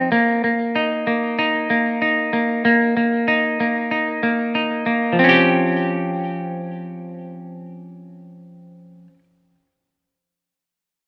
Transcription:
Already playing: F3 C4 D#4
0.12 A#3
0.44 A#3
0.76 D#4
1.07 A#3
1.39 D#4
1.70 A#3
2.02 D#4
2.33 A#3
2.65 A#3
2.97 A#3
3.28 D#4
3.60 A#3
3.91 D#4
4.23 A#3
4.55 D#4
4.86 A#3
5.13 F3
5.19 C4
5.24 C#4
5.29 G4

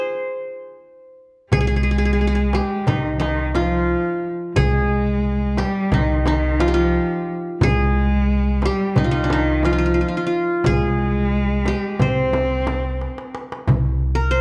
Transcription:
Already playing: F4 G#4 C5
1.52 C2 G#3 G#4, frame drum, darbuka dum
1.61 G#4
1.67 G#4
1.76 G#4
1.83 G#4
1.91 G#4
1.98 G#4
2.05 G#4
2.13 G#4
2.20 G#4, darbuka ka
2.27 G#4
2.35 G#4
2.53 G4, darbuka tek, frame drum
2.87 C2 D#3 D#4, darbuka dum, frame drum
3.15 F3
3.20 D#3 D#4, darbuka tek, frame drum
3.55 F3 F4, darbuka tek, frame drum
3.89 darbuka ka
4.55 C2 G#3 G#4, frame drum, darbuka dum
5.25 darbuka ka
5.57 G3 G4, darbuka tek, frame drum
5.92 C2 D#3 D#4, frame drum, darbuka dum
6.26 D#3 D#4, darbuka tek, frame drum
6.60 F3 F4, darbuka tek, frame drum
6.68 G4
6.74 F3 F4
6.94 darbuka ka
7.61 C2 G#3 G#4, darbuka dum, frame drum
8.28 darbuka ka
8.62 G3 G4, darbuka tek, frame drum
8.96 C2 D#3 D#4, darbuka dum, frame drum
9.04 F4
9.09 D#3 D#4
9.24 D4
9.29 D#3 D#4, darbuka tek, frame drum
9.63 F3 F4, darbuka tek, frame drum
9.73 F4
9.78 F4
9.86 F4
9.94 F4
10.01 F4
10.08 F4
10.17 F4
10.27 F4
10.64 C2 G#3 G#4, frame drum, darbuka dum
11.32 darbuka ka
11.66 G4, darbuka tek, frame drum
11.99 C2 C4 C5, frame drum, darbuka dum
12.33 darbuka tek, frame drum
12.67 darbuka tek, frame drum
13.01 darbuka tek
13.18 darbuka ka
13.35 darbuka tek
13.52 darbuka ka
13.68 C2, frame drum, darbuka dum
14.15 A#4
14.31 C5

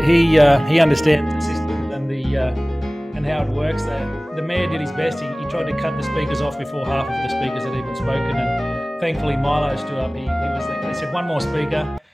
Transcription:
Already playing: G#1 G#2 D#3 G#3 C4 D#4 G#4 A#4
0.22 G#4
0.29 G#3 C4 D#4 G#4
0.41 G#3 C4 D#4 G#4
0.54 G#2 D#3 G#3 C4 D#4 G#4
0.79 A#4
0.84 D#2 G#3 C4 D#4 G#4
0.98 G#3 C4 D#4 G#4
1.06 G#4
1.11 D#2
1.26 G#3 C4 D#4 G#4
1.42 G#3 C4 D#4 G#4
1.54 G#3 C4 D#4 G#4
1.68 G#2 D#3 G#3 C4 D#4 G#4
1.82 G#3 C4 D#4 G#4
2.24 C#2 C#3 G#3 B3 F4 G#4
2.40 B3 F4 G#4
2.55 G#3 B3 F4 G#4
2.69 B3 F4 G#4
2.81 C#3 G#3 B3 F4 G#4
3.12 G#1 G#3 B3 F4 G#4
3.26 B3 F4 G#4
3.39 G#1
3.55 B3 F4 G#4
3.70 G#3 B3 F4 G#4 A#4
3.83 B3 F4 G#4
3.96 C#3 G#3 B3 F4 G#4 B4
4.13 B3 F4 G#4
4.28 D#5
4.48 D#5
4.54 F#2 F#3 A#3 C#4 G#4 C#5
4.70 A#3 C#4 G#4
4.75 F#5
4.84 F#3 A#3 C#4 G#4
4.93 F#5
4.98 A#3 C#4 G#4
5.10 F#3 A#3 C#4 G#4 D#5
5.33 C#5
5.42 C#2 F#3 A#3 C#4 G#4
5.51 D#5
5.57 A#3 C#4 G#4
5.70 C#2 C#5
5.85 A#3 C#4 G#4
6.00 F#3 A#3 C#4 G#4 C5
6.13 A#3 C#4 G#4
6.26 F#3 A#3 C#4 G#4 C#5
6.43 A#3 C#4 G#4
6.52 F5
6.62 D#5
6.84 D#2 D#3 A#3 C#4 G4
6.89 C#5
6.99 A#3 C#4 G4
7.08 G5
7.15 D#3 A#3 C#4 G4
7.27 A#3 C#4 G4 G5
7.42 D#3 A#3 C#4 G4
7.47 D#5
7.64 C#5
7.73 A#1 D#3 A#3 C#4 G4
7.83 A#3 C#4 G4 C5
8.00 A#1 A#4
8.14 A#3 C#4 G4
8.31 D#3 A#3 C#4 G4 F5
8.45 A#3 C#4 G4
8.57 D#3 A#3 C#4 G4 D#5
8.74 A#3 C#4
9.14 G#1 G#2 D#3 F#3 G#3 C4 G#4 F5
9.43 F#3 G#3 C4 G#4
9.48 D#5
9.56 F#3 G#3 C4 G#4
9.69 G#2 D#3 F#3 G#3 C4 G#4
9.75 D#5
10.00 D#2 F#3 G#3 C4 G#4
10.14 F#3 G#3 C4 G#4
10.26 D#2 F5
10.41 F#3 G#3 C4 G#4
10.55 F#3 G#3 C4 G#4 D#5
10.69 F#3 G#3 C4 G#4
10.82 G#2 D#3 F#3 G#3 C4 G#4 D#5
10.96 F#3 G#3 C4 G#4
11.14 F#5
11.38 C#2 C#3 F3 G#3 F4 G#4 A#4
11.55 G#3 F4 G#4
11.70 F3 G#3 F4 G#4
11.83 G#3 F4 G#4

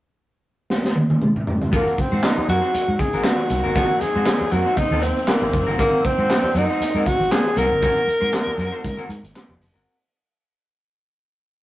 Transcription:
0.70 snare
0.85 snare
0.96 high tom
1.10 high tom
1.22 mid tom
1.36 mid tom
1.47 floor tom
1.62 floor tom
1.71 G#1 D#3 F#3 A#3 C4 F#4 A#4, kick, closed hi-hat
1.75 A#3
1.87 closed hi-hat
1.97 C4, muted hollow-body jazz guitar stroke, muted fingered electric bass stroke, kick, closed hi-hat
2.12 G#2 C4 F#4 C5
2.23 D#4, snare, clap, closed hi-hat
2.37 muted hollow-body jazz guitar stroke, muted fingered electric bass stroke
2.48 F#2 C4 F#4 A#4, closed hi-hat
2.62 C4 F#4 C5
2.72 muted hollow-body jazz guitar stroke, muted fingered electric bass stroke, closed hi-hat
2.88 G#2, muted hollow-body jazz guitar stroke
2.99 G#4, kick, closed hi-hat
3.13 G#1 C4 F#4 A#4, closed hi-hat
3.24 F#4, muted hollow-body jazz guitar stroke, snare, clap, closed hi-hat
3.40 muted hollow-body jazz guitar stroke
3.50 C2, closed hi-hat
3.64 G1 C4 F#4 A#4
3.75 G#1 C4 F#4 A#4, kick, closed hi-hat
4.01 G#4, muted fingered electric bass stroke, muted hollow-body jazz guitar stroke, closed hi-hat
4.15 G#2 C4 F#4 C5
4.26 muted hollow-body jazz guitar stroke, snare, clap, closed hi-hat
4.41 muted hollow-body jazz guitar stroke, muted fingered electric bass stroke
4.52 F#2 C4 F#4 A#4, closed hi-hat
4.66 C4 F#4 C5
4.77 D#4, muted fingered electric bass stroke, kick, closed hi-hat
4.91 D#2 C4 F#4 A#4
5.02 C4, muted hollow-body jazz guitar stroke, closed hi-hat
5.16 muted hollow-body jazz guitar stroke, closed hi-hat
5.27 A#3, muted hollow-body jazz guitar stroke, snare, clap, closed hi-hat
5.42 G#1, muted hollow-body jazz guitar stroke
5.53 F#1, kick, closed hi-hat
5.67 G1 C4 F#4 A#4
5.78 G#1 A#3 C4 F#4 A#4, kick, closed hi-hat
6.05 C4, muted hollow-body jazz guitar stroke, muted fingered electric bass stroke, kick, closed hi-hat
6.18 G#2 C4 F#4 C5
6.30 muted hollow-body jazz guitar stroke, snare, clap, closed hi-hat
6.43 muted fingered electric bass stroke, muted hollow-body jazz guitar stroke
6.55 F#2 C4 D#4 F#4 A#4, closed hi-hat
6.70 C4 F#4 C5
6.81 muted fingered electric bass stroke, muted hollow-body jazz guitar stroke, closed hi-hat
6.95 G#2 C4 F#4 A#4
7.06 F#4, muted hollow-body jazz guitar stroke, kick, closed hi-hat
7.20 G#1, muted hollow-body jazz guitar stroke, closed hi-hat
7.31 G#4, muted hollow-body jazz guitar stroke, snare, clap, closed hi-hat
7.45 muted hollow-body jazz guitar stroke
7.56 C2 C4 F#4 A#4, closed hi-hat
7.71 G1, muted hollow-body jazz guitar stroke
7.82 G#1 C4 F#4 A#4, kick, closed hi-hat
7.97 closed hi-hat
8.07 muted hollow-body jazz guitar stroke, muted fingered electric bass stroke, closed hi-hat
8.21 G#2 C4 F#4 C5
8.33 snare, clap, closed hi-hat
8.47 muted hollow-body jazz guitar stroke, muted fingered electric bass stroke
8.58 F#2 C4 F#4 A#4, closed hi-hat
8.72 C4 F#4 C5
8.84 G#2, muted hollow-body jazz guitar stroke, kick, closed hi-hat
8.97 C4 F#4 A#4
9.09 G#2, muted hollow-body jazz guitar stroke, closed hi-hat
9.23 G#1, muted hollow-body jazz guitar stroke, closed hi-hat
9.34 muted hollow-body jazz guitar stroke, snare, clap, closed hi-hat
9.49 F1, muted hollow-body jazz guitar stroke
9.60 F#1, open hi-hat
9.74 G1 C4 F#4 A#4

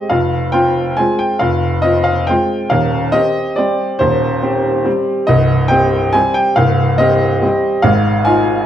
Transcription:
0.10 F1 F2 F5
0.52 C4 F4 G5
0.97 G#3 C4 F4 G#5
1.19 G5
1.39 F1 F2 F5
1.82 C4 F4 D#5
2.04 F5
2.27 G#3 C4 F4 G5
2.70 D#1 D#2 F5
3.12 C4 G4 D#5
3.56 G3 C4 G4 D5
3.99 D#1 D#2 C5
4.42 C4 G4
4.85 G3 C4 G4
5.27 C1 C2 D#5
5.68 C4 G4 G5
6.13 G3 C4 G4 G#5
6.34 G5
6.56 C1 C2 F5
6.98 C4 G4 D#5
7.42 G3 C4 G4
7.82 G#1 G#2 F5
8.25 D#4 F4 G#5

